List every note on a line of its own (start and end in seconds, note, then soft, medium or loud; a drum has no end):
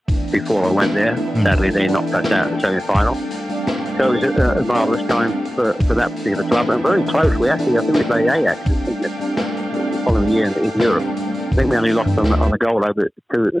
0.08 0.59 E3 medium
0.08 0.59 A3 medium
0.08 2.56 B3 medium
0.08 0.59 B3 medium
0.08 0.59 D4 medium
0.08 5.76 A4 medium
0.08 2.57 E5 medium
0.08 5.76 G5 medium
0.08 kick loud
0.08 closed hi-hat loud
0.28 closed hi-hat medium
0.46 closed hi-hat medium
0.63 1.12 E3 medium
0.63 1.12 A3 medium
0.63 1.12 B3 medium
0.63 1.12 D4 medium
0.63 closed hi-hat medium
0.81 snare loud
0.81 closed hi-hat medium
1.00 closed hi-hat medium
1.16 1.48 E3 medium
1.16 1.48 A3 medium
1.16 1.48 B3 medium
1.16 1.48 D4 medium
1.16 closed hi-hat medium
1.35 closed hi-hat soft
1.51 1.83 E3 medium
1.51 1.83 A3 medium
1.51 1.84 B3 medium
1.51 1.84 D4 medium
1.51 kick loud
1.51 closed hi-hat loud
1.71 closed hi-hat medium
1.86 2.37 E3 loud
1.86 2.37 A3 medium
1.86 2.37 B3 medium
1.86 2.38 D4 loud
1.86 closed hi-hat medium
2.07 closed hi-hat medium
2.24 snare loud
2.24 closed hi-hat medium
2.41 2.56 E3 medium
2.41 2.57 A3 medium
2.41 2.57 B3 medium
2.41 2.57 D4 medium
2.41 closed hi-hat medium
2.59 5.77 D4 medium
2.59 5.77 F5 medium
2.59 closed hi-hat medium
2.79 closed hi-hat medium
2.94 3.44 G3 medium
2.94 3.45 A3 medium
2.94 3.45 C4 medium
2.94 3.45 D4 medium
2.94 kick loud
2.94 closed hi-hat medium
3.14 closed hi-hat medium
3.31 closed hi-hat medium
3.48 3.97 G3 medium
3.48 3.98 A3 medium
3.48 3.98 C4 medium
3.48 3.98 D4 medium
3.48 closed hi-hat soft
3.67 snare loud
3.67 closed hi-hat medium
3.85 closed hi-hat medium
4.01 4.33 G3 medium
4.01 4.33 A3 medium
4.01 4.34 C4 medium
4.01 4.34 D4 medium
4.01 closed hi-hat medium
4.21 closed hi-hat medium
4.37 4.69 G3 medium
4.37 4.69 A3 medium
4.37 4.69 C4 medium
4.37 4.70 D4 medium
4.37 kick loud
4.37 closed hi-hat medium
4.57 closed hi-hat medium
4.73 5.23 G3 loud
4.73 5.23 A3 medium
4.73 5.24 C4 medium
4.73 5.24 D4 loud
4.73 closed hi-hat medium
4.93 closed hi-hat soft
5.09 snare loud
5.09 closed hi-hat loud
5.27 5.44 G3 medium
5.27 5.44 A3 medium
5.27 5.44 C4 medium
5.27 5.44 D4 medium
5.27 closed hi-hat medium
5.45 closed hi-hat medium
5.64 closed hi-hat medium
5.80 6.30 E3 medium
5.80 6.30 A3 medium
5.80 8.28 B3 medium
5.80 6.31 B3 medium
5.80 6.31 D4 medium
5.80 12.53 A4 medium
5.80 8.28 E5 medium
5.80 12.53 G5 medium
5.80 kick loud
5.80 closed hi-hat medium
5.99 closed hi-hat soft
6.16 closed hi-hat medium
6.34 6.83 E3 medium
6.34 6.83 A3 medium
6.34 6.84 B3 medium
6.34 6.84 D4 medium
6.34 closed hi-hat medium
6.52 snare loud
6.52 closed hi-hat loud
6.71 closed hi-hat medium
6.87 7.19 E3 medium
6.87 7.19 A3 medium
6.87 7.19 B3 medium
6.87 7.20 D4 medium
6.87 closed hi-hat soft
7.06 closed hi-hat medium
7.23 7.55 E3 medium
7.23 7.55 A3 medium
7.23 7.55 B3 medium
7.23 7.55 D4 medium
7.23 kick loud
7.23 closed hi-hat medium
7.42 closed hi-hat medium
7.58 8.08 E3 loud
7.58 8.09 A3 medium
7.58 8.09 B3 medium
7.58 8.09 D4 loud
7.58 closed hi-hat medium
7.78 closed hi-hat medium
7.94 snare loud
7.94 closed hi-hat medium
8.12 8.28 E3 medium
8.12 8.28 A3 medium
8.12 8.28 B3 medium
8.12 8.29 D4 medium
8.12 closed hi-hat medium
8.30 11.49 D4 medium
8.30 11.49 F5 medium
8.30 closed hi-hat medium
8.49 closed hi-hat soft
8.64 9.15 G3 medium
8.64 9.16 A3 medium
8.64 9.16 C4 medium
8.64 9.16 D4 medium
8.64 kick loud
8.64 closed hi-hat medium
8.85 closed hi-hat soft
9.02 closed hi-hat medium
9.19 9.69 G3 medium
9.19 9.69 A3 medium
9.19 9.69 C4 medium
9.19 9.70 D4 medium
9.19 closed hi-hat soft
9.37 snare loud
9.37 closed hi-hat loud
9.57 closed hi-hat soft
9.72 10.04 G3 medium
9.72 10.05 A3 medium
9.72 10.05 C4 medium
9.72 10.05 D4 medium
9.72 closed hi-hat soft
9.92 closed hi-hat medium
10.08 10.40 G3 medium
10.08 10.41 A3 medium
10.08 10.41 C4 medium
10.08 10.41 D4 loud
10.08 kick loud
10.08 closed hi-hat medium
10.28 closed hi-hat medium
10.45 closed hi-hat medium
10.64 closed hi-hat medium
10.80 10.94 G3 medium
10.80 10.95 A3 medium
10.80 10.95 C4 medium
10.80 10.95 D4 medium
10.80 snare loud
10.80 closed hi-hat medium
10.98 11.47 G3 medium
10.98 11.48 A3 medium
10.98 11.48 C4 medium
10.98 11.48 D4 medium
10.98 closed hi-hat medium
11.17 closed hi-hat medium
11.34 closed hi-hat soft
11.51 11.63 G1 loud
11.51 12.01 E3 medium
11.51 12.02 A3 medium
11.51 12.53 B3 medium
11.51 12.02 B3 medium
11.51 12.02 D4 medium
11.51 12.53 E5 medium
11.51 kick loud
11.51 closed hi-hat medium
11.71 closed hi-hat medium
11.88 closed hi-hat medium
12.05 12.16 G2 medium
12.05 12.53 E3 medium
12.05 12.53 A3 medium
12.05 12.53 B3 medium
12.05 12.53 D4 medium
12.05 closed hi-hat soft
12.23 12.53 D2 medium
12.23 snare loud
12.23 closed hi-hat medium
12.42 closed hi-hat medium